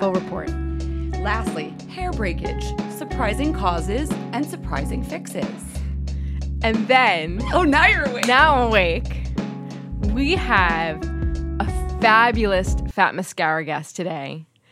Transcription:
Already playing: tine electric piano D3 F#3 B3 C#4, clean electric guitar F#4
0.02 closed hi-hat
0.14 cross-stick, snare, closed hi-hat
0.35 sub bass C#2
0.47 sub bass C#2, clean electric guitar E4, closed hi-hat
0.80 closed hi-hat
1.13 clean electric guitar F#4, closed hi-hat
1.34 closed hi-hat
1.44 tine electric piano D3 F#3 B3 C#4, snare, closed hi-hat
1.48 cross-stick
1.79 closed hi-hat
2.00 sub bass A1
2.09 sub bass B1, tine electric piano C#3 F3 G#3 C#4, closed hi-hat
2.45 sub bass B1, clean electric guitar G#4, closed hi-hat
2.66 closed hi-hat
2.78 cross-stick, snare, closed hi-hat
3.11 sub bass B1, tine electric piano C#3 F#3 A#3 C#4, clean electric guitar F#4, closed hi-hat
3.19 tine electric piano B3
3.44 closed hi-hat
3.78 closed hi-hat
3.98 closed hi-hat
4.08 tine electric piano C#3 F#3 B3 C#4, cross-stick, snare, closed hi-hat
4.43 closed hi-hat
4.64 sub bass A1
4.73 sub bass B1, tine electric piano D3 F#3 B3 C4, closed hi-hat
4.83 tine electric piano C#4
5.09 closed hi-hat
5.30 closed hi-hat
5.42 cross-stick, snare, closed hi-hat
5.63 sub bass C#2
5.75 sub bass C#2, closed hi-hat
6.08 closed hi-hat
6.41 closed hi-hat
6.61 closed hi-hat
6.71 tine electric piano D3 F#3 B3 C#4, cross-stick, snare, closed hi-hat
7.07 closed hi-hat
7.27 sub bass A1
7.37 sub bass B1, tine electric piano C#3 F3 G#3 C#4, closed hi-hat
7.73 sub bass B1, closed hi-hat
7.93 closed hi-hat
8.05 cross-stick, snare, closed hi-hat
8.26 closed hi-hat
8.38 sub bass B1, tine electric piano C#3 F#3 A#3 C#4, closed hi-hat
8.47 tine electric piano B3
8.71 closed hi-hat
9.05 closed hi-hat
9.25 closed hi-hat
9.36 tine electric piano C#3 F#3 B3 C#4, cross-stick, snare, closed hi-hat
9.71 snare, closed hi-hat
9.91 sub bass A1
10.01 sub bass B1, tine electric piano D3 F#3 B3 C4, kick, closed hi-hat
10.10 tine electric piano C#4
10.36 clean electric guitar F#4, kick, closed hi-hat
10.57 kick, closed hi-hat
10.69 cross-stick, snare, closed hi-hat
10.90 sub bass C#2
11.02 sub bass C#2, clean electric guitar E4, closed hi-hat
11.22 kick
11.35 closed hi-hat
11.68 clean electric guitar F#4, kick, closed hi-hat
11.89 closed hi-hat
11.99 tine electric piano D3 F#3 B3 C#4, cross-stick, snare, closed hi-hat
12.34 kick, closed hi-hat
12.55 sub bass A1
12.64 sub bass B1, tine electric piano C#3 F3 G#3 C#4, kick, closed hi-hat

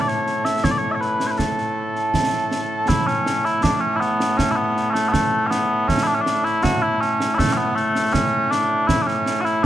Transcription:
Already playing: bagpipes A2 A3
0.01 bagpipes D5
0.08 bagpipes C#5, snare
0.27 snare
0.45 bagpipes E5, snare
0.64 bagpipes C#5, concert bass drum, snare
0.71 bagpipes D5
0.78 bagpipes C#5
0.91 bagpipes C#5 E5
1.01 bagpipes B4, snare
1.20 snare
1.27 bagpipes C#5
1.31 bagpipes B4
1.38 bagpipes A4, concert bass drum, snare
1.58 snare
1.95 snare
2.14 concert bass drum, snare
2.51 snare
2.88 bagpipes E4, concert bass drum, snare
3.07 bagpipes C#4, snare
3.26 snare
3.45 bagpipes E4, snare
3.63 bagpipes D4, concert bass drum, snare
3.81 bagpipes C#4
3.96 bagpipes B3 E4
4.01 snare
4.20 snare
4.37 bagpipes C#4, concert bass drum, snare
4.51 bagpipes E4
4.56 bagpipes B3
4.77 snare
4.90 bagpipes A3 C#4
4.95 snare
5.09 bagpipes A3 B3
5.14 concert bass drum, snare
5.47 bagpipes B3 C#4
5.51 snare
5.88 bagpipes C#4, concert bass drum, snare
6.03 bagpipes D4 E4
6.08 snare
6.15 bagpipes C#4
6.21 bagpipes D4
6.26 snare
6.44 bagpipes E4, snare
6.63 bagpipes F#4, concert bass drum, snare
6.82 bagpipes E4
7.01 bagpipes C#4, snare
7.20 snare
7.35 bagpipes A3 E4
7.39 concert bass drum, snare
7.53 bagpipes B3 C#4
7.75 bagpipes A3, snare
7.96 snare
8.13 bagpipes C#4, concert bass drum, snare
8.51 bagpipes D4, snare
8.87 bagpipes E4, concert bass drum, snare
9.02 bagpipes D4
9.07 bagpipes C#4, snare
9.26 snare
9.41 bagpipes E4 F#4
9.45 snare

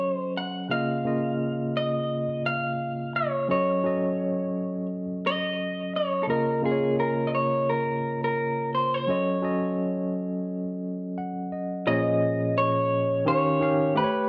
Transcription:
Already playing: tine electric piano F#3 C#4 A4, clean electric guitar C#5
0.13 clean electric guitar C5
0.37 clean electric guitar F#5
0.69 tine electric piano C#3 A#3 F4 D#5, clean electric guitar F5
1.04 tine electric piano C#3 A#3 F4 D#5
1.77 clean electric guitar D#5
2.46 clean electric guitar F5
3.16 clean electric guitar C#5
3.48 tine electric piano F#3 C#4 A4 D#5, clean electric guitar C#5
3.84 tine electric piano F#3 C#4 A4 D#5
5.27 clean electric guitar D#5
5.96 clean electric guitar C#5
6.23 clean electric guitar A4
6.27 tine electric piano C#3 A#3 F4 D#5, clean electric guitar A#4
6.62 tine electric piano C#3 A#3 F4 A#4, clean electric guitar G#4
6.72 tine electric piano C#5
7.00 clean electric guitar A#4
7.27 clean electric guitar D#5
7.35 clean electric guitar C#5
7.70 clean electric guitar A#4
8.24 clean electric guitar A#4
8.75 clean electric guitar C5
8.94 clean electric guitar C#5
9.07 tine electric piano F#3 C#4 A4 D#5
9.42 tine electric piano F#3 C#4 A4 D#5
11.18 tine electric piano F#5
11.52 tine electric piano D#5
11.86 tine electric piano A#2 F3 C#4 G#4 C#5 D#5, clean electric guitar D#5
12.58 clean electric guitar C#5
13.25 tine electric piano D#3 C#4 G4 F5, clean electric guitar C#5
13.60 tine electric piano D#3 C#4 G4 F5
13.95 tine electric piano A3 G4 B4 C5, clean electric guitar B4
14.04 tine electric piano C#5

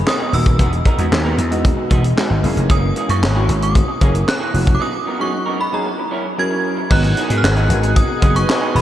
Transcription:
Already playing: grand piano A#3 B3 D#4 G#4
0.06 synth bell D#6, muted clean electric guitar stroke, snare, clap
0.19 clean electric guitar F#3 B3 D#4 G#4
0.33 slap bass D#1, grand piano A#3 B3 D#4 F#4, synth bell E6, muted clean electric guitar stroke, open hi-hat
0.46 muted clean electric guitar stroke, kick, closed hi-hat
0.59 slap bass E1, clean electric guitar G#3 B3 D#4 G#4, kick, closed hi-hat
0.72 muted clean electric guitar stroke, closed hi-hat
0.85 clean electric guitar G#3 B3 D#4 A#4, kick, closed hi-hat
0.98 slap bass E2, grand piano G#3 B3 D#4 F#4, clean electric guitar G#3 B3 D#4 G#4, closed hi-hat
1.12 slap bass D#2, muted clean electric guitar stroke, snare, clap
1.24 clean electric guitar G#3 B3 D#4 A#4
1.38 slap bass E2, muted clean electric guitar stroke, closed hi-hat
1.51 grand piano G#3 B3 D#4 F#4, muted clean electric guitar stroke, closed hi-hat
1.64 muted clean electric guitar stroke, kick, closed hi-hat
1.77 muted clean electric guitar stroke
1.90 slap bass E1, clean electric guitar G#3 B3 D#4 G#4, kick, closed hi-hat
2.04 muted clean electric guitar stroke, closed hi-hat
2.17 grand piano G#3 B3 D#4 F#4, muted clean electric guitar stroke, snare, clap
2.30 slap bass G#1, muted clean electric guitar stroke
2.43 slap bass F#1, grand piano A#3 C#4 E4 G#4, open hi-hat
2.56 slap bass F1, muted clean electric guitar stroke, closed hi-hat
2.69 slap bass F#1, clean electric guitar E3 A#3 C#4 G#4, synth bell D#6, kick, closed hi-hat
2.82 muted clean electric guitar stroke
2.96 clean electric guitar E3 A#3 C#4 G#4, closed hi-hat
3.09 slap bass F#2, clean electric guitar E3 A#3 C#4 G#4, synth bell C#6, closed hi-hat
3.22 slap bass G#1, muted clean electric guitar stroke, snare, clap
3.35 clean electric guitar E3 A#3 C#4 G#4, grand piano A#3 C#4 E4 F#4
3.49 slap bass G#1, muted clean electric guitar stroke, closed hi-hat
3.62 synth bell D#6, muted clean electric guitar stroke, closed hi-hat
3.75 muted clean electric guitar stroke, kick, closed hi-hat
3.88 muted clean electric guitar stroke
4.01 slap bass F#1, clean electric guitar E3 A#3 C#4 G#4, grand piano A#3 C#4 E4 G#4, kick, closed hi-hat
4.14 muted clean electric guitar stroke, closed hi-hat
4.27 synth bell F#6, muted clean electric guitar stroke, snare, clap
4.40 clean electric guitar E3 A#3 C#4 G#4
4.54 slap bass F1, grand piano A#3 C#4 E4 F#4, muted clean electric guitar stroke, open hi-hat
4.67 muted clean electric guitar stroke, kick, closed hi-hat
4.75 synth bell D6
4.80 clean electric guitar F#3 B3 D#4 G#4, synth bell D#6
4.93 muted clean electric guitar stroke
5.06 clean electric guitar F#3 B3 D#4 A#4
5.19 grand piano F#3 C#4 D#4 F#4 G#4, clean electric guitar F#3 B3 D#4 G#4, synth bell C#6
5.33 muted clean electric guitar stroke
5.46 clean electric guitar F#3 B3 D#4 A#4
5.59 synth bell B5, muted clean electric guitar stroke
5.72 grand piano F#3 C#4 D#4 F#4 G#4, synth bell A#5, muted clean electric guitar stroke
5.85 muted clean electric guitar stroke
5.98 muted clean electric guitar stroke
6.11 clean electric guitar F#3 C#4 E4 A#4
6.25 muted clean electric guitar stroke
6.38 grand piano F#3 C#4 E4 G#4 A#4, synth bell G#6, muted clean electric guitar stroke
6.51 muted clean electric guitar stroke
6.77 muted clean electric guitar stroke
6.90 slap bass G#1, clean electric guitar F#3 B3 D#4 G#4, grand piano B3 D#4 F#4 A#4, analog synth pad G#4 D#5 F#5 G#5, synth bell F#6, kick, crash
7.04 muted clean electric guitar stroke, closed hi-hat
7.16 clean electric guitar F#3 B3 D#4 G#4, closed hi-hat
7.29 slap bass G#2, clean electric guitar F#3 B3 D#4 G#4, closed hi-hat
7.38 synth bell F6
7.43 slap bass G#1, synth bell F#6, muted clean electric guitar stroke, snare, clap
7.56 clean electric guitar F#3 B3 D#4 G#4, closed hi-hat
7.69 slap bass G#1, grand piano B3 D#4 F#4 A#4, muted clean electric guitar stroke, closed hi-hat
7.83 muted clean electric guitar stroke, closed hi-hat
7.96 synth bell D#6, muted clean electric guitar stroke, kick, closed hi-hat
8.09 muted clean electric guitar stroke
8.22 slap bass F#1, clean electric guitar F#3 B3 D#4 G#4, kick, closed hi-hat
8.35 grand piano B3 D#4 F#4 A#4, synth bell C#6, muted clean electric guitar stroke, closed hi-hat
8.42 grand piano B4
8.48 muted clean electric guitar stroke, snare, clap
8.61 clean electric guitar F#3 B3 D#4 G#4
8.75 slap bass D#1, synth bell B5, muted clean electric guitar stroke, open hi-hat

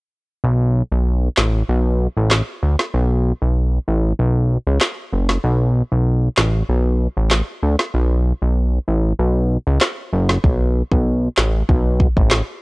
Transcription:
0.44 analog synth bass B1
0.92 analog synth bass B1
1.37 analog synth bass A1, snare, clap
1.69 analog synth bass B1
2.17 analog synth bass A1
2.31 snare, clap
2.63 analog synth bass D2
2.79 snare
2.94 analog synth bass B1
3.42 analog synth bass B1
3.88 analog synth bass A1
4.19 analog synth bass B1
4.67 analog synth bass C#2
4.81 snare, clap
5.13 analog synth bass F#1
5.29 snare
5.44 analog synth bass B1
5.92 analog synth bass B1
6.37 analog synth bass A1, snare, clap
6.69 analog synth bass B1
7.17 analog synth bass A1
7.31 snare, clap
7.63 analog synth bass D2
7.79 snare
7.94 analog synth bass B1
8.42 analog synth bass B1
8.88 analog synth bass A1
9.19 analog synth bass B1
9.67 analog synth bass C#2
9.81 cross-stick, snare, clap
10.13 analog synth bass F#1
10.29 snare
10.44 analog synth bass B1, kick
10.92 analog synth bass B1, kick
11.37 analog synth bass A1, snare, clap
11.69 analog synth bass B1, kick
12.00 kick
12.17 analog synth bass A1, kick
12.31 snare, clap

